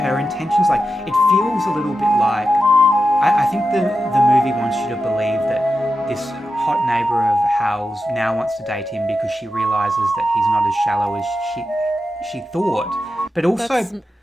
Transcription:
Already playing: G#3 B3 E4 F#4 F#5
0.49 G#3 C4 D#4 C5 G#5
0.80 F#5
1.11 C6
1.41 A5
2.00 G#5
2.29 F#5
2.46 G#5
2.61 C6
2.92 G#5
3.49 G#3 C4 F4 G#4 F5
3.82 D#5
3.95 F5
4.11 G#5
4.40 F5
5.00 C#3 B3 C#4 E4 G#4 E5
6.50 A#5
7.11 G#5
7.71 F#5
8.02 E5
8.61 C#5
8.92 E5
9.53 C#6
10.15 A#5
10.75 G#5
11.06 F5
11.68 D#5
11.98 F5
12.56 A#3 C#4 F#4 A#4 A#5
12.73 B5
12.88 C#6
13.18 C#6

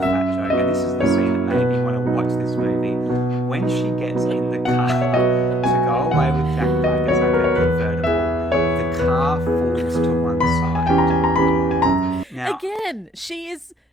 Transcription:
0.02 F#2 E5
0.45 E5
0.50 F#3 B3 F#4 D#5
1.00 F#2 F#3 A#3 E4 C#5
1.51 B2 B4
2.05 F#3 B3 D#4
2.57 F#3 B3 D#4
3.10 B2
3.62 F#3 B3 D#4
4.15 F#3 B3 D#4
4.65 B2 F#5
4.89 E5
5.01 C#5
5.14 F#3 B3 F#4 D#5
5.63 F#3 B3 F#4 G#5
6.11 D#2 F#5
6.61 F#3 B3 F#4
6.84 D#5
7.08 F#3 B3 F#4 C#5
7.21 B4
7.33 A#4
7.44 C#5
7.56 E2 B4
8.04 E3 B3 G#4 E5
8.52 E3 B3 G#4 C#5
8.99 E2 B4
9.46 E3 B3 G#4
9.95 E3 B3 G#4
10.40 E2 B5
10.75 G#5
10.87 E3 C#4 G4 G5
10.98 A#5
11.10 G#5
11.24 A#5
11.36 E3 C#4 G4 B5
11.71 G#5
11.82 F#2 A#5

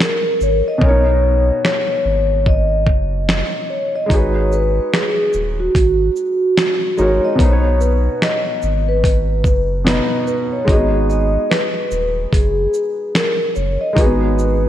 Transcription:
Already playing: G#3 B3 D#4 F#4 G#4
0.00 A#4, finger snap, snare, closed hi-hat
0.41 G#1 C#5, shaker
0.68 D#5
0.78 B2 B3, kick
0.82 B1 C#4 A#4 C#5
0.88 D#4 C#5
1.65 C#5, finger snap, snare
2.05 G#1
2.46 D#5, kick
2.87 F#1, kick
3.29 finger snap, snare
3.70 C#5
3.96 D#5
4.06 G#3 D#4, kick
4.11 G#1 F#4 G#4 C#5, closed hi-hat
4.16 B4
4.52 B4, shaker
4.93 G#4, finger snap, snare, closed hi-hat
5.33 D#1, shaker
5.60 F#4
5.75 G#1, kick, closed hi-hat
6.16 shaker
6.58 finger snap, snare, closed hi-hat
6.97 G#1 G#3 D#4 F#4 A#4 C#5, shaker
7.02 C#5
7.24 D#5
7.35 B2 B3, kick
7.40 B1 D#4 B4 C#5, closed hi-hat
7.45 C5
7.52 C#5
7.81 B4, shaker
8.22 D#5, finger snap, snare, closed hi-hat
8.62 G#1, shaker
8.89 B4
9.04 kick, closed hi-hat
9.44 F#1, kick, shaker
9.84 B2 B3 D#4, finger snap, snare, closed hi-hat
9.89 B4 D#5
10.27 B4, shaker
10.52 C#5
10.65 G#1 G#3 D#4, kick
10.69 F#4 G#4 D#5, closed hi-hat
10.75 B3
11.10 D#5, shaker
11.50 B4, finger snap, snare, closed hi-hat
11.91 D#1, shaker
12.32 F#1 G#4, kick, closed hi-hat
12.74 shaker
13.15 A#4, finger snap, snare, closed hi-hat
13.55 F#1 C#5, shaker
13.81 D#5
13.93 G#3 D#4, kick
13.97 G#1 F#4 G#4 B4, closed hi-hat
14.03 B3
14.39 shaker

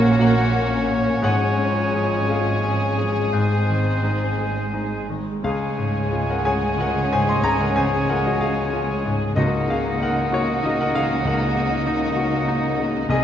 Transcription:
Already playing: A#1 A#2 A#3 C#4 F#4 A#4 C5 C#5 F#5 G#5 A#5
0.19 F#4 A#4 F#5
0.53 C#4
0.87 A#2
1.22 G#1 G#2 F3 G#3 G#4 C#5 F#5 G#5
1.57 G#3
1.93 C#4
2.29 G#4 F5
2.64 C#4
2.98 G#3
3.32 G#2 G#3 C4 C5
3.69 D#3
4.04 D#4
4.39 G#4
4.74 D#4
5.09 D#3
5.44 C#2 C#3 G#3 C#4 G#4 C#5 F5 G#5
5.78 G#2
6.12 F4
6.30 A#4 F#5
6.44 G#3 C#4 G#4 C#5 G#5
6.78 F4 A#4 F#5
7.11 G#2 C5 G#5
7.29 D#5 C6
7.43 C#2 C#5 A#5
7.61 A#4 F#5
7.76 C#4 C5 G#5
8.09 F4 A#4 F#5
8.26 F#4 D#5
8.41 G#3 C#4 G#4 F5
8.73 F4
9.05 G#2
9.35 C#2 C#3 A#3 D#4 F#4 A#4 D#5 F#5
9.68 C#3 G#4 F5
10.00 D#4 A#4 F#5
10.32 A#3 D#4 F#4 C#5
10.63 D#4 F#4 D#5
10.81 A#4 F#5
10.94 C#3 G#4 F5
11.23 C#2 A#3 D#4 F#5
11.29 A#4
11.55 A#3
11.87 D#4
12.17 F#4
12.48 D#4
12.78 C#3
13.08 C2 C3 G#3 D#4 G#4 D#5 G#5

